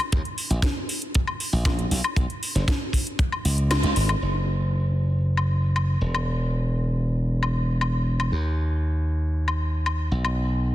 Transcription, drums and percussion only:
0.12 kick, closed hi-hat
0.25 closed hi-hat
0.38 open hi-hat
0.51 closed hi-hat
0.62 kick, snare, closed hi-hat
0.89 open hi-hat
1.02 closed hi-hat
1.15 kick, closed hi-hat
1.27 high woodblock
1.40 open hi-hat
1.65 kick, snare, closed hi-hat, high woodblock
1.79 closed hi-hat
1.91 open hi-hat
2.04 closed hi-hat, high woodblock
2.16 kick, closed hi-hat
2.30 closed hi-hat
2.43 open hi-hat
2.56 snare, closed hi-hat
2.68 kick, snare, closed hi-hat
2.93 kick, open hi-hat
3.07 closed hi-hat
3.19 kick, closed hi-hat
3.32 high woodblock
3.45 open hi-hat
3.58 closed hi-hat
3.71 snare, closed hi-hat, high woodblock
3.83 closed hi-hat
3.96 open hi-hat
4.09 high woodblock
5.37 high woodblock
5.76 high woodblock
6.15 high woodblock
7.43 high woodblock
7.81 high woodblock
8.20 high woodblock
9.48 high woodblock
9.86 high woodblock
10.25 high woodblock

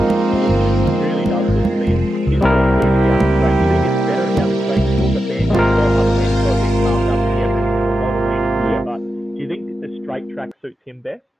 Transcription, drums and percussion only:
0.10 high conga
0.48 muted conga
0.87 low conga
1.26 muted conga
1.65 high conga
1.87 high conga
2.42 muted conga
2.82 muted conga
3.20 high conga
3.59 muted conga
4.37 muted conga, low conga
4.77 high conga
4.99 high conga
5.55 muted conga

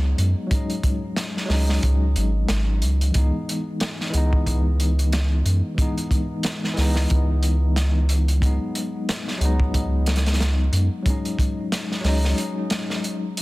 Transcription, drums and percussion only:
0.18 closed hi-hat
0.51 kick, closed hi-hat
0.70 closed hi-hat
0.83 kick, closed hi-hat
1.16 snare, closed hi-hat
1.37 snare
1.50 snare, open hi-hat
1.69 snare
1.83 kick, closed hi-hat
2.16 closed hi-hat
2.49 snare, closed hi-hat
2.82 closed hi-hat
3.01 closed hi-hat
3.14 kick, closed hi-hat
3.49 closed hi-hat
3.80 snare, closed hi-hat
4.01 snare
4.14 closed hi-hat
4.33 kick
4.46 kick, closed hi-hat
4.80 closed hi-hat
4.99 closed hi-hat
5.12 snare, closed hi-hat
5.46 closed hi-hat
5.78 kick, closed hi-hat
5.98 closed hi-hat
6.11 kick, closed hi-hat
6.43 snare, closed hi-hat
6.64 snare
6.77 snare, open hi-hat
6.96 snare
7.10 kick, closed hi-hat
7.43 closed hi-hat
7.76 snare, closed hi-hat
8.09 closed hi-hat
8.28 closed hi-hat
8.42 kick, closed hi-hat
8.75 closed hi-hat
9.09 snare, closed hi-hat
9.28 snare
9.41 closed hi-hat
9.60 kick
9.74 kick, closed hi-hat
10.06 snare, closed hi-hat
10.16 snare, closed hi-hat
10.26 snare, closed hi-hat
10.34 snare, closed hi-hat
10.40 snare, closed hi-hat
10.73 closed hi-hat
11.06 kick, closed hi-hat
11.25 closed hi-hat
11.39 kick, closed hi-hat
11.72 snare, closed hi-hat
11.92 snare
12.04 snare, open hi-hat
12.25 snare
12.38 closed hi-hat
12.70 snare, closed hi-hat
12.90 snare
13.04 closed hi-hat
13.37 closed hi-hat

